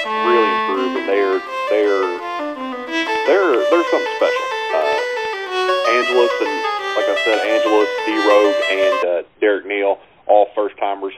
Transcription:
0.06 A3
0.77 C4
0.96 E4
1.14 F4
1.32 G4
1.49 C5
1.67 D5
1.86 B4
2.03 A4
2.21 F4
2.39 D4
2.57 C4
2.72 B3
2.89 E4
3.09 A4
3.26 B4
3.42 C5
3.55 D5
3.72 C5
3.87 B4
4.06 A4
4.22 B4
4.36 C5
4.51 A4
4.70 G4
4.84 A4
4.98 B4
5.16 A4
5.33 G4
5.49 F#4
5.69 C#5
5.84 D#5
6.02 E5
6.15 C#5
6.30 B4
6.46 A4
6.64 G#4
6.81 G4
7.00 D5
7.16 E5
7.33 F#5
7.47 D5
7.66 C5
7.80 B4
7.98 A4
8.13 G4
8.30 C5
8.44 D5
8.62 E5
8.77 D5
8.92 C5

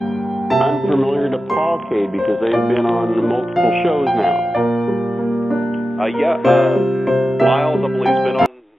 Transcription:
Already playing: G2 D3 G3 A#3 A#4 G5
0.50 C3 E5 A5
0.83 G3
1.16 E4
1.50 G4 C6
2.18 C5
2.52 A#2 F4 D5
2.88 F3
3.22 D4
3.56 F3 F5
4.07 G5
4.23 F5
4.54 A#2 A#4 D5
4.88 G3
5.19 A#3
5.50 D4
6.14 A#4
6.44 C3 F4 C5
6.76 G3
7.07 C3 C5
7.40 C3 G4 E5
7.74 G3
8.06 C4 G5
8.39 F2 A4 F5

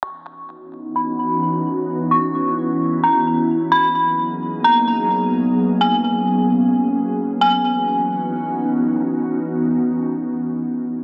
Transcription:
0.03 E3 B3 C#4 D#4 F#4 C#6
0.96 B5
1.88 E4
2.11 C#6
3.04 A#5
3.72 F#3 A#3 B3 D#4 G#4 B5
4.64 A#5
5.57 C#4
5.81 G#5
7.41 E3 B3 C#4 D#4 F#4 G#5

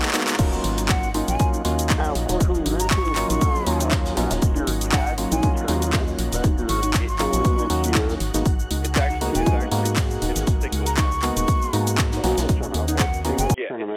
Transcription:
Already playing: G#3 A#3 B3 D#4 F#4 A#4 C#5 D#5 F#6, riser
0.02 clap
0.08 clap
0.14 G#3 A#3 B3 D#4 F#4, clap, open hi-hat, shaker
0.20 clap
0.28 clap, closed hi-hat, shaker
0.33 clap
0.39 D#1 F#3 A#3 C#4 D#4 F4 F#4 C#5 D#5 F#6, kick, closed hi-hat, crash, shaker
0.53 shaker
0.64 G#1, closed hi-hat, open hi-hat
0.78 D#4, closed hi-hat, shaker
0.89 F#5, kick, snare, clap, closed hi-hat, shaker
1.03 shaker
1.14 F#3 A#3 C#4 D#4 F4, closed hi-hat, open hi-hat
1.28 A#1 G#5, closed hi-hat, shaker
1.39 F#3 A#3 C#4 D#4 F4, kick, closed hi-hat, shaker
1.54 D#4, shaker
1.64 D#2 F#3 A#3 C#4 D#4 F4, snare, closed hi-hat, open hi-hat
1.79 closed hi-hat, shaker
1.90 D#4, kick, snare, clap, closed hi-hat, open hi-hat, shaker
2.04 shaker
2.15 A#1, snare, closed hi-hat, open hi-hat
2.29 D#1 D#4, snare, closed hi-hat, shaker
2.40 D#1, kick, closed hi-hat, shaker
2.54 closed hi-hat, shaker
2.66 G#1 D#4, closed hi-hat, open hi-hat
2.80 A#5, closed hi-hat, shaker
2.90 C#6, kick, snare, clap, closed hi-hat, shaker
3.05 D#4, shaker
3.16 F#3 A#3 C#4 D#4 F4, clap, closed hi-hat, open hi-hat
3.30 A#1 C#6, closed hi-hat, shaker
3.41 D#4, kick, closed hi-hat, shaker
3.55 shaker
3.66 D#2 F#3 A#3 C#4 D#4 F4, closed hi-hat, open hi-hat
3.80 D#4, closed hi-hat, shaker
3.91 kick, snare, clap, closed hi-hat, shaker
4.06 snare, closed hi-hat, shaker
4.17 A#1 F#3 A#3 C#4 D#4 F4, snare, closed hi-hat, open hi-hat
4.30 D#1, snare, closed hi-hat, shaker
4.41 D#1, kick, closed hi-hat, shaker
4.56 D#4, shaker
4.67 G#1, closed hi-hat, open hi-hat
4.81 closed hi-hat, shaker
4.92 D#4 F#5, kick, snare, clap, closed hi-hat, shaker
5.07 shaker
5.18 F#3 A#3 C#4 D#4 F4, closed hi-hat, open hi-hat
5.32 A#1 D#4 G#5, closed hi-hat, shaker
5.43 F#3 A#3 C#4 D#4 F4, kick, closed hi-hat, shaker
5.57 shaker
5.67 D#2 F#3 A#3 C#4 D#4 F4, snare, closed hi-hat, open hi-hat
5.82 closed hi-hat, shaker
5.93 kick, snare, clap, closed hi-hat, open hi-hat, shaker
6.07 D#4, shaker
6.18 A#1, snare, closed hi-hat, open hi-hat
6.32 D#1, snare, closed hi-hat, shaker
6.44 D#1 D#4, kick, closed hi-hat, shaker
6.58 closed hi-hat, shaker
6.69 G#1 C#6, closed hi-hat, open hi-hat
6.83 D#4, closed hi-hat, shaker
6.93 kick, snare, clap, closed hi-hat, shaker
7.08 C#6, shaker
7.19 F#3 A#3 C#4 D#4 F4, clap, closed hi-hat, open hi-hat
7.33 A#1, closed hi-hat, shaker
7.45 kick, closed hi-hat, shaker
7.59 D#4, shaker
7.70 D#2 F#3 A#3 C#4 D#4 F#4, closed hi-hat, open hi-hat
7.84 closed hi-hat, shaker
7.94 D#4, kick, snare, clap, closed hi-hat, shaker
8.09 snare, shaker
8.20 G#1 G#4 A#4 F#5, snare, closed hi-hat, open hi-hat
8.34 G#1 G#3 A#3 B3 D#4 F#4, snare, closed hi-hat, shaker
8.45 G#1, kick, closed hi-hat, shaker
8.59 shaker
8.71 C#2 D#4, closed hi-hat, open hi-hat
8.85 closed hi-hat, shaker
8.95 F#5, kick, snare, clap, closed hi-hat, shaker
9.10 D#4, shaker
9.21 G#3 A#3 B3 D#4 F#4, closed hi-hat, open hi-hat
9.35 D#1 G#5, closed hi-hat, shaker
9.46 G#3 A#3 B3 D#4 F#4, kick, closed hi-hat, shaker
9.60 shaker
9.71 G#2 G#3 A#3 B3 D#4 F#4, snare, closed hi-hat, open hi-hat
9.85 D#4, closed hi-hat, shaker
9.96 kick, snare, clap, closed hi-hat, open hi-hat, shaker
10.11 shaker
10.22 D#1 D#4, snare, closed hi-hat, open hi-hat
10.35 G#1, snare, closed hi-hat, shaker
10.47 G#1, kick, closed hi-hat, shaker
10.61 D#4, closed hi-hat, shaker
10.72 C#2, closed hi-hat, open hi-hat
10.86 A#5, closed hi-hat, shaker
10.97 D#4 C#6, kick, snare, clap, closed hi-hat, shaker
11.12 shaker
11.22 G#3 A#3 B3 D#4 F#4, clap, closed hi-hat, open hi-hat
11.37 D#1 D#4 C#6, closed hi-hat, shaker
11.48 kick, closed hi-hat, shaker
11.62 shaker
11.73 G#2 G#3 A#3 B3 D#4 F#4, closed hi-hat, open hi-hat
11.87 closed hi-hat, shaker
11.98 kick, snare, clap, closed hi-hat, shaker
12.12 D#4, snare, closed hi-hat, shaker
12.24 B1 A#3 B3 C#4 D#4 F#4 A#4 C#5 D#5, snare, closed hi-hat, open hi-hat
12.37 B1, snare, closed hi-hat, shaker
12.49 B1 D#4, kick, closed hi-hat, shaker
12.63 shaker
12.74 D#2, closed hi-hat, open hi-hat
12.88 D#4, closed hi-hat, shaker
12.99 F#5, kick, snare, clap, closed hi-hat, shaker
13.13 shaker
13.24 A#3 B3 C#4 D#4 F#4, closed hi-hat, open hi-hat
13.38 F#1 G#5, closed hi-hat, shaker
13.50 A#3 B3 C#4 D#4 F#4, kick, closed hi-hat, shaker

